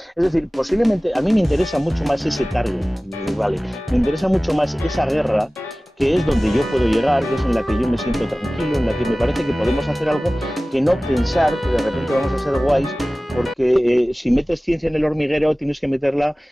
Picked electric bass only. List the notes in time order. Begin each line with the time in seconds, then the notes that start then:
1.45 E1
1.75 muted picked electric bass stroke
1.91 E2
2.20 D2
2.51 B1
2.66 B1
3.27 D2
3.57 B1
3.88 E1
4.18 muted picked electric bass stroke
4.34 E2
4.64 D2
4.94 B1
5.09 D2
6.01 G1
6.16 D#1
6.32 E1
6.77 E1
6.93 muted picked electric bass stroke
7.08 E2
7.38 B1
7.68 muted picked electric bass stroke
7.83 G#1
8.14 B1
8.44 D#1
8.74 E1
9.20 E1
9.36 muted picked electric bass stroke
9.51 E2
9.81 D2
10.11 muted picked electric bass stroke
10.26 B1
10.87 B1
11.02 D#1
11.17 E1
11.63 E1
11.78 muted picked electric bass stroke
11.93 E2
12.24 B1
12.54 muted picked electric bass stroke
12.68 G#1
12.99 B1
13.29 D#1